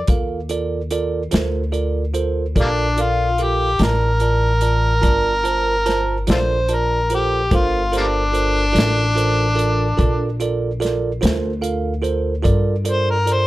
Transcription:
0.07 upright bass D#2, tine electric piano F4 A4 A#4 F5, kick, closed hi-hat
0.49 tine electric piano F4 A4 A#4 D5, closed hi-hat
0.91 tine electric piano F4 A4 A#4 D5, closed hi-hat
1.31 upright bass D2, tine electric piano F4 A4 A#4 C5, snare, closed hi-hat
1.72 tine electric piano F4 A4 A#4 D5, closed hi-hat
2.14 tine electric piano F4 A4 A#4 C5, closed hi-hat
2.56 upright bass A#1, tine electric piano F4 A4 A#4 D5, kick, closed hi-hat
2.60 harmonica G3 A#3 D4
2.97 tine electric piano F4 A4 A#4 D5, closed hi-hat
3.01 harmonica F4
3.38 tine electric piano F4 A4 A#4 F5, closed hi-hat
3.43 harmonica G4
3.79 upright bass A1, tine electric piano F4 A#4 D5 A5, snare, closed hi-hat
3.84 harmonica A#4
4.20 tine electric piano F4 A#4 D5 A5, closed hi-hat
4.61 tine electric piano F4 A#4 D5 A5, closed hi-hat
5.01 upright bass G1, tine electric piano F4 A#4 D5 A5, kick, closed hi-hat
5.44 tine electric piano F4 A#4 C5 A5, closed hi-hat
5.86 tine electric piano F4 A#4 C5 A5, snare, closed hi-hat
6.27 upright bass A#1, tine electric piano F4 A4 A#4 D5, harmonica F4 A4 C5, snare, closed hi-hat
6.69 tine electric piano F4 A#4 D5 A5, closed hi-hat
6.74 harmonica A#4
7.10 tine electric piano F4 A4 A#4 C5, closed hi-hat
7.14 harmonica G4
7.51 upright bass G1, tine electric piano F4 A4 A#4 C5, harmonica F4, kick, closed hi-hat
7.92 tine electric piano F4 A4 A#4 C5, closed hi-hat
7.97 harmonica G3 A#3 D4
8.32 tine electric piano F4 A4 A#4 C5, closed hi-hat
8.73 upright bass A1, tine electric piano F4 A4 A#4 D5, closed hi-hat
8.79 snare
9.15 tine electric piano F4 A4 A#4 C5, closed hi-hat
9.55 tine electric piano F4 A4 A#4 D5, closed hi-hat
9.97 upright bass A#1, tine electric piano F4 A4 A#4 D5, kick, closed hi-hat
10.40 tine electric piano F4 A4 A#4 D5, closed hi-hat
10.80 tine electric piano F4 A4 A#4 D5, closed hi-hat
10.85 snare
11.21 upright bass D2, tine electric piano F4 A4 A#4 C5, closed hi-hat
11.25 snare
11.62 tine electric piano F4 A4 A#4 F5, closed hi-hat
12.02 tine electric piano F4 A4 A#4 C5, closed hi-hat
12.43 upright bass G2, tine electric piano F4 A4 A#4 D5, kick, closed hi-hat
12.85 tine electric piano F4 A4 A#4 D5, closed hi-hat
12.91 harmonica C5
13.11 harmonica A#4
13.25 tine electric piano F4 A4 A#4 D5, closed hi-hat
13.33 harmonica C5

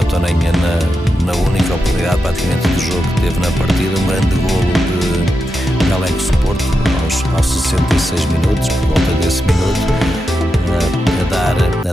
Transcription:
Already playing: string machine A3 D4 F4
0.02 analog synth bass D2, kick, closed hi-hat
0.15 closed hi-hat
0.28 analog synth bass D2, closed hi-hat
0.41 kick, closed hi-hat
0.54 analog synth bass D2, kick, snare, closed hi-hat
0.67 closed hi-hat
0.80 analog synth bass D2, closed hi-hat
0.94 closed hi-hat
1.07 analog synth bass E1, string machine G3 B3 E4, kick, closed hi-hat
1.20 closed hi-hat
1.33 analog synth bass E1, open hi-hat
1.46 closed hi-hat, high tom
1.59 analog synth bass B1, kick, snare, closed hi-hat
1.73 closed hi-hat
1.86 analog synth bass B1, open hi-hat
1.99 closed hi-hat
2.12 analog synth bass E1, kick, closed hi-hat
2.25 closed hi-hat
2.38 analog synth bass E1, open hi-hat
2.52 closed hi-hat, high tom
2.65 analog synth bass E1, kick, snare, closed hi-hat
2.78 closed hi-hat
2.91 analog synth bass E1, open hi-hat
3.04 closed hi-hat, high tom
3.17 analog synth bass E1, string machine A3, kick, closed hi-hat
3.30 closed hi-hat
3.43 analog synth bass E1, open hi-hat
3.57 closed hi-hat, high tom
3.70 analog synth bass B1, kick, snare, closed hi-hat
3.83 closed hi-hat
3.96 analog synth bass E1, open hi-hat
4.09 closed hi-hat
4.22 analog synth bass E1, kick, closed hi-hat
4.36 closed hi-hat, high tom
4.49 analog synth bass E1, open hi-hat
4.62 kick, closed hi-hat
4.75 analog synth bass E1, kick, snare, closed hi-hat
4.88 closed hi-hat
5.01 analog synth bass E1, open hi-hat
5.15 closed hi-hat
5.28 analog synth bass C2, string machine C4, kick, closed hi-hat
5.41 closed hi-hat
5.54 analog synth bass C2, open hi-hat
5.67 closed hi-hat, high tom
5.80 analog synth bass G1, kick, snare, closed hi-hat
5.94 closed hi-hat
6.07 analog synth bass G1, open hi-hat
6.20 closed hi-hat
6.33 analog synth bass C2, kick, closed hi-hat
6.46 closed hi-hat
6.59 analog synth bass C2, open hi-hat
6.73 closed hi-hat, high tom
6.86 analog synth bass C2, kick, snare, closed hi-hat
6.99 closed hi-hat
7.12 analog synth bass C2, open hi-hat
7.25 closed hi-hat, high tom
7.38 analog synth bass C2, kick, closed hi-hat
7.51 closed hi-hat
7.65 analog synth bass C2, open hi-hat
7.78 snare, closed hi-hat, high tom
7.91 analog synth bass G1, kick, snare, closed hi-hat
8.04 closed hi-hat
8.17 analog synth bass C2, open hi-hat
8.30 closed hi-hat
8.44 analog synth bass C2, kick, closed hi-hat
8.57 closed hi-hat, high tom
8.70 analog synth bass C2, open hi-hat
8.83 kick, closed hi-hat
8.96 analog synth bass C2, kick, snare, closed hi-hat
9.09 closed hi-hat
9.22 analog synth bass C2, open hi-hat
9.36 closed hi-hat
9.49 analog synth bass A1, string machine A3, synth arpeggio sound A3, grand piano A4, kick, closed hi-hat, crash
9.62 synth arpeggio sound A4, closed hi-hat
9.75 analog synth bass A1, synth arpeggio sound A2, open hi-hat
9.88 synth arpeggio sound E4, grand piano A4, closed hi-hat, high tom
10.01 analog synth bass E2, synth arpeggio sound A3, kick, snare, closed hi-hat
10.14 synth arpeggio sound A3, closed hi-hat
10.28 analog synth bass E2, synth arpeggio sound E3, grand piano G4, open hi-hat
10.41 synth arpeggio sound E4, closed hi-hat
10.54 analog synth bass A1, synth arpeggio sound A4, kick, closed hi-hat
10.67 synth arpeggio sound A3, grand piano G4, closed hi-hat
10.80 analog synth bass A1, synth arpeggio sound A3, open hi-hat
10.93 synth arpeggio sound E4, closed hi-hat, high tom
11.07 analog synth bass A1, synth arpeggio sound A3, grand piano A4, kick, snare, closed hi-hat
11.20 synth arpeggio sound A3, closed hi-hat
11.33 analog synth bass A1, synth arpeggio sound C4, grand piano G4, open hi-hat
11.46 synth arpeggio sound E4, closed hi-hat, high tom
11.59 analog synth bass A1, synth arpeggio sound A3, grand piano G4, kick, closed hi-hat
11.73 synth arpeggio sound A4, closed hi-hat

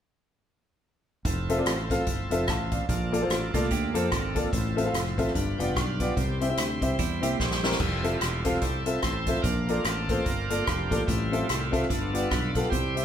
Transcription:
1.25 fingered electric bass F1, tonewheel organ F3 C4 E4 A4, kick, closed hi-hat
1.49 grand piano C4 F4 A4 E5, closed hi-hat
1.58 grand piano C4 F4 A4 D5
1.66 fingered electric bass A1, cross-stick, closed hi-hat
1.90 grand piano C4 F4 A4 F5, kick, closed hi-hat
2.07 fingered electric bass G1, kick, closed hi-hat
2.30 fingered electric bass F1, grand piano C4 F4 A4 E5, closed hi-hat
2.48 fingered electric bass A1, grand piano A5, kick, cross-stick, closed hi-hat
2.72 grand piano D5 F5, kick, closed hi-hat
2.89 fingered electric bass A#1, grand piano A#2, tonewheel organ F3 A#3 D4 A4, kick, closed hi-hat
3.12 grand piano A#3 F4 A4 D5, closed hi-hat
3.22 grand piano A#3 F4 A4 C5
3.29 fingered electric bass A1, cross-stick, closed hi-hat
3.54 fingered electric bass C2, clean electric guitar A3 F4, grand piano A#3 F4 A4 D5, kick, closed hi-hat
3.63 cross-stick
3.71 fingered electric bass D2, clean electric guitar A#3 G4, kick, closed hi-hat
3.94 fingered electric bass F2, grand piano A#3 F4 A4 C5, clean electric guitar C4 A4, closed hi-hat
4.12 fingered electric bass G#1, kick, cross-stick, closed hi-hat
4.35 grand piano A#3 F4 A4 D5, kick, closed hi-hat
4.52 fingered electric bass A1, grand piano A2, tonewheel organ F3 C4 E4 A4, kick, closed hi-hat
4.76 grand piano C4 F4 A4 E5, closed hi-hat
4.85 grand piano C4 F4 A4 F5
4.93 fingered electric bass F1, cross-stick, closed hi-hat
5.18 fingered electric bass A1, grand piano C4 F4 A4 E5, kick, closed hi-hat
5.28 cross-stick
5.34 fingered electric bass G1, grand piano G2, tonewheel organ G3 D4 F4 B4, kick, closed hi-hat
5.58 fingered electric bass F1, grand piano B3 F4 G4 D5, tonewheel organ G5, closed hi-hat
5.75 fingered electric bass B1, tonewheel organ F5, kick, cross-stick, closed hi-hat
6.00 grand piano B3 F4 G4 D5, tonewheel organ D5, kick, closed hi-hat
6.16 fingered electric bass C2, grand piano C3, tonewheel organ G3 C4 E4 A#4, kick, closed hi-hat
6.21 tonewheel organ C5
6.41 grand piano C4 E4 G4 E5, closed hi-hat
6.49 grand piano C4 E4 G4 E5
6.57 fingered electric bass D2, cross-stick, closed hi-hat
6.81 fingered electric bass C2, grand piano C4 E4 G4 E5, kick, closed hi-hat
6.99 fingered electric bass E2, clean electric guitar G3 E4, kick, closed hi-hat
7.21 fingered electric bass C2, clean electric guitar A#3 G4, grand piano C4 E4 G4 E5, closed hi-hat
7.39 fingered electric bass A#1, tonewheel organ C4 E4 G4, clean electric guitar E4 C5, kick, snare
7.51 snare
7.63 grand piano C4 E4 G4 A#4, snare
7.72 snare
7.80 fingered electric bass F1, tonewheel organ G3 A3 C4 E4 F4, kick, crash
8.03 grand piano C4 F4 A4 E5, closed hi-hat
8.21 fingered electric bass E1, cross-stick, closed hi-hat
8.45 grand piano C4 F4 A4 F5, kick, closed hi-hat
8.54 cross-stick
8.61 fingered electric bass C2, tonewheel organ G3 A3 C4 E4 A4, kick, closed hi-hat
8.86 grand piano C4 F4 A4 E5, closed hi-hat
9.02 fingered electric bass A1, tonewheel organ E4 A4 C5, kick, cross-stick, closed hi-hat
9.26 grand piano C4 F4 A4 E5, kick, closed hi-hat
9.35 cross-stick
9.42 fingered electric bass A#1, grand piano A#2, tonewheel organ D4 F4 A#4, kick, closed hi-hat
9.67 tonewheel organ A#3 C4 D4, grand piano A#3 F4 A4 D5, closed hi-hat
9.83 fingered electric bass A1, tonewheel organ D4 F4 A4, cross-stick, closed hi-hat
10.09 grand piano A#3 F4 A4 C5, kick, closed hi-hat
10.23 fingered electric bass G1, tonewheel organ D4 F4 A#4, kick, closed hi-hat
10.50 grand piano A#3 F4 A4 D5, closed hi-hat
10.64 fingered electric bass F1, tonewheel organ D4 G4, kick, cross-stick, closed hi-hat
10.91 fingered electric bass A1, grand piano A#3 F4 A4 D5, kick, closed hi-hat
11.06 fingered electric bass A1, grand piano A2, tonewheel organ G3 A3 C4 E4 F4, kick, closed hi-hat
11.32 grand piano C4 F4 A4 E5, closed hi-hat
11.49 fingered electric bass C2, cross-stick, closed hi-hat
11.72 grand piano C4 F4 A4 E5, kick, closed hi-hat
11.83 cross-stick
11.89 fingered electric bass G1, grand piano G2, tonewheel organ A3 B3 D4 F4 A4, kick, closed hi-hat
12.13 grand piano B3 F4 G4 D5, closed hi-hat
12.30 fingered electric bass B1, tonewheel organ D4 F4 B4, kick, cross-stick, closed hi-hat
12.55 grand piano B3 F4 G4 A4, kick, closed hi-hat
12.63 cross-stick
12.69 fingered electric bass C2, grand piano C3, tonewheel organ G3 C4 E4 G4 C5, kick, closed hi-hat
12.95 grand piano C4 E4 G4 E5, closed hi-hat

